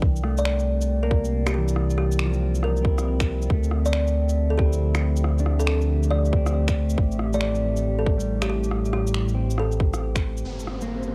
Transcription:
Already playing: E3 D4 G5
0.02 C2 C3, kick
0.16 D5, shaker
0.23 A3 C4, cross-stick
0.38 D5, shaker
0.45 finger snap
0.59 shaker
0.81 shaker
1.03 A#3 A#4
1.11 kick
1.25 shaker
1.46 G4, finger snap, cross-stick, shaker
1.54 G4
1.58 E3
1.68 shaker
1.76 cross-stick
1.90 shaker
1.98 G4, cross-stick
2.12 shaker
2.19 finger snap
2.25 F3
2.31 A#3, shaker
2.36 C4
2.55 shaker
2.63 A#4, cross-stick
2.77 shaker
2.83 C4, kick
2.87 E4
2.98 cross-stick, shaker
3.20 finger snap, kick, shaker
3.42 shaker
3.50 D2 D3 A3, kick
3.62 A3, shaker
3.71 cross-stick
3.85 D5, shaker
3.93 G4, finger snap
4.07 shaker
4.18 F3
4.29 shaker
4.50 A4
4.58 C4 G4 E5, kick
4.65 E4
4.73 shaker
4.95 finger snap, cross-stick, shaker
5.16 shaker
5.24 cross-stick
5.38 D4, shaker
5.46 cross-stick
5.59 A4, shaker
5.67 A4, finger snap
5.81 shaker
6.03 shaker
6.11 D5, cross-stick
6.25 shaker
6.33 C4, kick
6.46 cross-stick, shaker
6.68 finger snap, kick, shaker
6.90 shaker
6.98 A1 A2, kick
7.12 shaker
7.19 cross-stick
7.33 A3 D5, shaker
7.39 C4 D5, finger snap
7.55 shaker
7.77 shaker
7.99 A4
8.06 kick
8.18 G3, shaker
8.42 G4, finger snap, cross-stick, shaker
8.50 G4
8.64 shaker
8.71 cross-stick
8.85 shaker
8.93 G4, cross-stick
9.07 shaker
9.14 finger snap
9.28 shaker
9.35 C4
9.50 shaker
9.58 A4, cross-stick
9.72 shaker
9.80 kick
9.94 cross-stick, shaker
10.16 finger snap, kick, shaker
10.37 shaker
10.45 G1 G3 C4 C5, downlifter
10.59 shaker
10.67 D4, cross-stick
10.81 A#3, shaker
10.86 A4
11.03 shaker

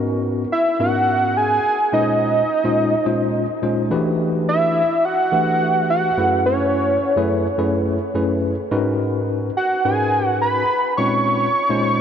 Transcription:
Already playing: G#2 B3 C#4 D#4 F#4 A#4
0.52 E5
0.80 G#2 B3 C#4 D#4 F#4 A#4 F#5
1.37 G#5
1.92 A#2 G#3 C#4 D#4 F4 B4 D#5
2.00 C5
2.64 A#2 G#3 C#4 D#4 F4 C5
3.05 A#2 G#3 C#4 D#4 F4 C5
3.62 A#2 G#3 C#4 D#4 F4 C5
3.91 E3 A3 D4 F#4 G4 B4
4.49 E5
5.05 F#5
5.32 E3 A3 D4 F#4 G4 B4
5.90 F#5
6.17 F#2 A3 C#4 E4 G#4 B4
6.46 C#5
7.17 F#2 A3 C#4 E4 G#4 B4
7.58 F#2 A3 C#4 E4 G#4 B4
8.14 F#2 A3 C#4 E4 G#4 B4
8.71 G#2 C#4 D#4 F#4 A#4 B4
9.57 F#5
9.85 G#2 C#4 D#4 F#4 A#4 B4 G#5
10.26 F#5
10.42 B5
10.97 A#2 G#3 C4 C#4 D#4 F4 C#6
11.69 A#2 G#3 C#4 D#4 F4 C5

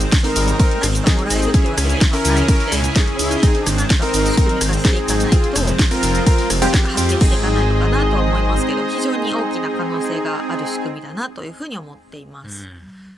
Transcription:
Already playing: D#3 G#3 C4
0.00 closed hi-hat, shaker
0.12 kick, snare, closed hi-hat, shaker
0.24 C4 D#4 A#4, open hi-hat
0.36 G#1, open hi-hat, ride, shaker
0.48 closed hi-hat, shaker
0.60 C4 D#4 A#4, kick, closed hi-hat, shaker
0.71 closed hi-hat
0.83 G#1, cross-stick, open hi-hat, ride, shaker
0.95 closed hi-hat, shaker
1.07 C4 D#4 G#4, kick, snare, closed hi-hat, shaker
1.19 closed hi-hat
1.30 G#1, open hi-hat, ride, shaker
1.42 closed hi-hat, shaker
1.54 C#3 C#4 E4 G#4, kick, closed hi-hat, shaker
1.66 closed hi-hat
1.78 C#2, cross-stick, open hi-hat, ride, shaker
1.89 closed hi-hat, shaker
2.01 kick, snare, closed hi-hat, shaker
2.13 C#4 E4 A#4, open hi-hat
2.25 C#2, open hi-hat, ride, shaker
2.37 closed hi-hat, shaker
2.48 C#4 E4 A#4, kick, closed hi-hat, shaker
2.60 open hi-hat
2.72 C#2, cross-stick, open hi-hat, ride, shaker
2.84 closed hi-hat, shaker
2.96 C#4 E4 G#4, kick, snare, closed hi-hat, shaker
3.07 closed hi-hat
3.19 C#2, open hi-hat, ride, shaker
3.31 closed hi-hat, shaker
3.43 D#3 G#3 C4 D#4 G#4, kick, closed hi-hat, shaker
3.55 closed hi-hat
3.67 G#1, cross-stick, open hi-hat, ride, shaker
3.78 closed hi-hat, shaker
3.90 kick, snare, closed hi-hat, shaker
4.02 C4 D#4 A#4, open hi-hat
4.14 G#1, open hi-hat, ride, shaker
4.26 closed hi-hat, shaker
4.37 C4 D#4 A#4, kick, closed hi-hat, shaker
4.49 closed hi-hat
4.61 G#1, cross-stick, open hi-hat, ride, shaker
4.73 closed hi-hat, shaker
4.85 C4 D#4 G#4, kick, snare, closed hi-hat, shaker
4.97 closed hi-hat
5.08 G#1, open hi-hat, ride, shaker
5.20 closed hi-hat, shaker
5.32 F3 G#3 C4 F4 G#4, kick, closed hi-hat, shaker
5.44 closed hi-hat
5.56 F1, cross-stick, open hi-hat, ride, shaker
5.67 closed hi-hat, shaker
5.79 kick, snare, closed hi-hat, shaker
5.91 C4 F4 A#4, open hi-hat
6.03 F1, open hi-hat, ride, shaker
6.15 closed hi-hat, shaker
6.26 C4 F4 A#4, kick, closed hi-hat, shaker
6.38 open hi-hat
6.50 F1, cross-stick, open hi-hat, ride, shaker
6.62 C4 F4 G4, closed hi-hat, shaker
6.74 kick, snare, closed hi-hat, shaker
6.86 closed hi-hat
6.97 F2, open hi-hat, ride, shaker
7.09 closed hi-hat, shaker
7.21 G#1 G#3 C4 D#4 G#4 C5 D#5, kick, crash

